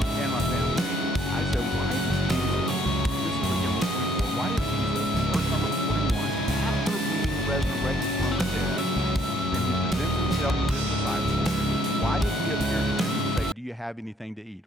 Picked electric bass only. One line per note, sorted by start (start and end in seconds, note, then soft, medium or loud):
0.00 0.12 G#1 medium
0.39 0.68 E1 loud
1.15 1.59 F#1 medium
1.72 1.87 F#1 loud
2.10 2.25 F#1 medium
2.29 2.58 F#1 medium
2.86 3.15 C#2 medium
3.43 3.72 F#2 loud
4.57 4.72 C#1 loud
4.76 4.91 C#1 loud
5.14 5.29 C#1 medium
5.33 5.62 C#1 loud
5.90 6.19 G#1 medium
6.48 6.77 C#2 loud
7.24 7.68 F#1 medium
7.81 7.96 F#1 loud
8.19 8.34 F#1 medium
8.39 8.68 F#1 loud
8.96 9.26 C#2 medium
9.53 9.82 F#2 loud
9.92 10.26 D#1 loud
10.29 10.64 C#1 medium
10.68 10.83 C#1 loud
10.87 11.02 C#1 loud
11.25 11.40 C#1 medium
11.44 11.74 C#1 loud
12.02 12.32 G#1 loud
12.60 12.90 C#2 loud
13.37 13.52 F#1 loud